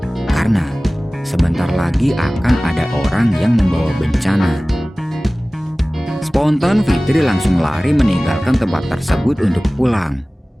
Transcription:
Already playing: F#3 G#3 C#4 D#4 F#4 G#4 A#4
0.02 B1, muted clean electric guitar stroke, open hi-hat
0.15 G#3 C#4 F4 A#4, closed hi-hat
0.28 C#2 C#3 G#3 B3 C#4 F4 B4, kick, closed hi-hat
0.43 muted clean electric guitar stroke
0.56 C#3, muted clean electric guitar stroke, open hi-hat
0.71 G#3 C#4 F4 B4, closed hi-hat
0.83 G#1, muted clean electric guitar stroke, kick, snare, closed hi-hat
0.99 muted clean electric guitar stroke
1.12 C#3, open hi-hat
1.27 muted clean electric guitar stroke, closed hi-hat
1.39 C#2, muted clean electric guitar stroke, kick, closed hi-hat
1.54 C#3 G#3 C#4 F4 B4
1.67 C#2 G#3 C#4 F4 C#5, open hi-hat
1.81 C#3, muted clean electric guitar stroke, closed hi-hat
1.94 G#1, muted clean electric guitar stroke, kick, snare
2.08 G#3 C#4 F4 B4
2.21 A#1 G#3 C#4 F4 B4, mid tom
2.36 muted clean electric guitar stroke, floor tom
2.48 B1 F#3 B3 C#4 D#4 F#4 A4 A#4 F#5, kick, closed hi-hat
2.57 A#4
2.63 muted clean electric guitar stroke
2.77 B2, muted clean electric guitar stroke, open hi-hat
2.90 F#3 C#4 D#4 A#4, closed hi-hat
3.03 F#1, muted clean electric guitar stroke, kick, snare, closed hi-hat
3.18 muted clean electric guitar stroke
3.31 B2 D#4 D#5, open hi-hat
3.46 muted clean electric guitar stroke, closed hi-hat
3.58 B1 C#4 C#5, muted clean electric guitar stroke, kick, closed hi-hat
3.73 F#3 C#4 D#4 A#4
3.86 B2 F#3 C#4 D#4 B4, open hi-hat
4.00 B2, muted clean electric guitar stroke, closed hi-hat
4.14 B2, muted clean electric guitar stroke, kick, snare, closed hi-hat
4.28 F#3 C#4 D#4 A#4
4.40 D#2 F#3 C#4 D#4 F4 A#4, open hi-hat
4.56 muted clean electric guitar stroke, closed hi-hat
4.69 F#3 C#4 F4 A#4, kick, closed hi-hat
4.83 muted clean electric guitar stroke
4.96 D#3, muted clean electric guitar stroke, open hi-hat
5.11 F#3 C#4 F4 A#4, closed hi-hat
5.25 A#1, muted clean electric guitar stroke, kick, snare, closed hi-hat
5.39 muted clean electric guitar stroke
5.52 D#3, open hi-hat
5.66 muted clean electric guitar stroke, closed hi-hat
5.79 D#2, muted clean electric guitar stroke, kick, closed hi-hat
5.94 F#3 C#4 F4 A#4
6.06 D#3 F#3 C#4 F4 C#5, open hi-hat
6.21 D#3, muted clean electric guitar stroke, closed hi-hat
6.34 D#3, muted clean electric guitar stroke, kick, snare, closed hi-hat
6.48 muted clean electric guitar stroke
6.61 F1 F#3 C#4 F4 A#4, open hi-hat
6.75 F#3 C#4 F4 A#4, closed hi-hat
6.88 F#1 F#3 G#3 A#3 C#4 F4 F#4 G#4 A#4 F#5, kick, closed hi-hat
7.03 muted clean electric guitar stroke
7.15 F#2, muted clean electric guitar stroke, open hi-hat
7.31 G#3 C#4 F4 A#4, closed hi-hat
7.43 C#2, muted clean electric guitar stroke, kick, snare, closed hi-hat
7.57 muted clean electric guitar stroke
7.72 F#2 D#4 D#5, open hi-hat
7.85 muted clean electric guitar stroke, closed hi-hat
7.98 F#1 C#4 C#5, muted clean electric guitar stroke, kick, closed hi-hat
8.13 G#3 C#4 F4 A#4
8.25 F#2 G#3 C#4 F4 C#5, open hi-hat
8.40 F#2, muted clean electric guitar stroke, closed hi-hat
8.54 F#2, muted clean electric guitar stroke, kick, snare, closed hi-hat
8.67 G#3 C#4 F4 A#4
8.82 F1 G#3 C#4 F4 A#4, open hi-hat
8.96 muted clean electric guitar stroke, closed hi-hat
9.08 F#1 F#3 G#3 A#3 C#4 F4 G#4 A#4, kick, closed hi-hat
9.23 muted clean electric guitar stroke
9.36 F#2, muted clean electric guitar stroke, open hi-hat
9.50 G#3 C#4 F4 A#4, closed hi-hat
9.63 C#2, muted clean electric guitar stroke, kick, snare, closed hi-hat
9.77 muted clean electric guitar stroke
9.92 F#2, open hi-hat

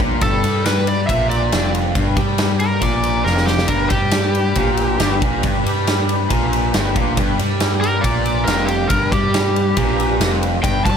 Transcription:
Already playing: D4 G4 B4
0.00 A#1 A#2
0.21 G1 G2 G4 A4 B4, kick, ride
0.26 D4
0.43 G2 G3, ride
0.65 B4, snare, ride
0.87 D5, ride
1.07 A#1 A#2 E5, kick, ride
1.30 D5, ride
1.52 F1 F2, snare, ride
1.75 ride
1.95 G1 G2, kick, ride
2.17 G2 G3, kick, ride
2.38 snare, ride
2.60 A#4, ride
2.81 A#1 A#2 D5, kick, ride
3.03 ride
3.24 F1 F2 A#4, snare
3.37 snare
3.46 G4, snare
3.58 snare
3.68 G1 G2 G4 A#4 B4, kick, ride
3.72 D4
3.89 G2 G3 G4, kick, ride
4.11 snare, ride
4.35 ride
4.55 A#1 A#2, kick, ride
4.77 ride
4.98 G1 G2, snare, ride
5.20 A#1 A#2, kick, ride
5.42 G1 G2, kick, ride
5.63 G2 G3, ride
5.87 snare, ride
6.09 ride
6.29 A#1 A#2, kick, ride
6.53 ride
6.73 G1 G2, snare, ride
6.95 A#1 A#2, kick, ride
7.16 G1 G2 D4 G4 B4, kick, ride
7.38 G2 G3, ride
7.60 snare, ride
7.81 A#4, ride
8.01 A#1 A#2 D5, kick, ride
8.25 ride
8.45 F1 F2 A#4, snare, ride
8.65 G4, ride
8.89 G1 G2 A#4, kick, ride
9.12 G2 G3 G4, kick, ride
9.34 snare, ride
9.56 ride
9.77 A#1 A#2, kick, ride
10.00 ride
10.19 F1 F2, snare, ride
10.43 ride
10.63 G1 G2 D4 G4 B4 G5, kick, ride
10.85 G2 G3 A5, kick, ride

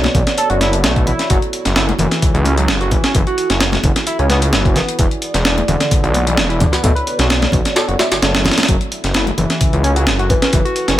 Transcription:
Already playing: B3 F#4 A4 C#5 D5
0.04 snare, closed hi-hat, high conga
0.15 B1, kick, closed hi-hat, low conga
0.27 snare, closed hi-hat
0.38 A4, closed hi-hat
0.50 F#1 F#4, closed hi-hat
0.61 E4, snare, closed hi-hat, high conga
0.73 closed hi-hat
0.84 B1 A3, snare, closed hi-hat
0.96 kick, closed hi-hat
1.07 E4, closed hi-hat, low conga
1.19 snare, closed hi-hat
1.29 F#1 F#3 E4, kick, closed hi-hat
1.42 closed hi-hat
1.53 closed hi-hat
1.65 F#1, snare, closed hi-hat
1.76 E4, snare, closed hi-hat
1.89 closed hi-hat, high conga
1.99 F#1 E3, closed hi-hat, low conga
2.11 snare, closed hi-hat
2.22 C#2, kick, closed hi-hat
2.34 C#2, closed hi-hat
2.45 C#4, closed hi-hat, high conga
2.58 F#3, closed hi-hat
2.68 F#1, snare, closed hi-hat
2.81 F#4, closed hi-hat
2.91 E3, kick, closed hi-hat, low conga
3.04 C#4, snare, closed hi-hat
3.15 F#1 E3, kick, closed hi-hat
3.27 F#4, closed hi-hat
3.38 closed hi-hat
3.50 F#1 C#4, snare, closed hi-hat
3.60 snare, closed hi-hat
3.72 snare, closed hi-hat, high conga
3.83 F#1, kick, closed hi-hat, low conga
3.96 snare, closed hi-hat
4.07 E4, closed hi-hat
4.19 C#2 C#4, closed hi-hat
4.30 B3, snare, closed hi-hat, high conga
4.42 closed hi-hat
4.53 F#1 E3, snare, closed hi-hat
4.65 kick, closed hi-hat
4.76 B3, snare, closed hi-hat, low conga
4.88 closed hi-hat
4.98 E1 E3 G#4 D5, kick, closed hi-hat
5.11 closed hi-hat
5.22 closed hi-hat
5.34 E1, snare, closed hi-hat
5.45 D4, snare, closed hi-hat
5.58 closed hi-hat, high conga
5.68 E1 D3, closed hi-hat, low conga
5.80 snare, closed hi-hat
5.91 B1, kick, closed hi-hat
6.03 B1, closed hi-hat
6.14 B3, closed hi-hat, high conga
6.26 E3, closed hi-hat
6.37 E1, snare, closed hi-hat
6.49 E4, closed hi-hat
6.60 D3, kick, closed hi-hat, low conga
6.72 B3, snare, closed hi-hat
6.83 B1 A3 B3 F#4 A4 C#5 D5, kick, closed hi-hat
6.95 B4, closed hi-hat
7.07 closed hi-hat
7.19 B1 F#4, snare, closed hi-hat
7.30 snare, closed hi-hat
7.42 snare, closed hi-hat, high conga
7.52 B1, kick, closed hi-hat, low conga
7.65 snare, closed hi-hat
7.75 A4, snare, closed hi-hat
7.88 F#1 F#4, closed hi-hat
7.99 E4, snare, closed hi-hat, high conga
8.11 F#1, snare, closed hi-hat
8.22 F#1 A3, snare, closed hi-hat
8.35 snare, closed hi-hat
8.45 E4, snare, closed hi-hat, low conga
8.51 snare, closed hi-hat
8.58 snare, closed hi-hat, high conga
8.63 snare, closed hi-hat
8.68 F#1 F#3 E4 A4, kick, closed hi-hat
8.81 closed hi-hat
8.92 closed hi-hat
9.04 F#1, snare, closed hi-hat
9.14 E4, snare, closed hi-hat
9.27 closed hi-hat, high conga
9.38 F#1 E3, closed hi-hat, low conga
9.50 snare, closed hi-hat
9.61 C#2, kick, closed hi-hat
9.73 C#2, closed hi-hat
9.84 C#4, closed hi-hat, high conga
9.96 F#3, closed hi-hat
10.07 F#1, snare, closed hi-hat
10.19 F#4, closed hi-hat
10.30 E3 B4, kick, closed hi-hat, low conga
10.42 C#4 B4, snare, closed hi-hat
10.53 F#1 E3, kick, closed hi-hat
10.65 F#4, closed hi-hat
10.76 closed hi-hat
10.88 F#1 C#4, snare, closed hi-hat

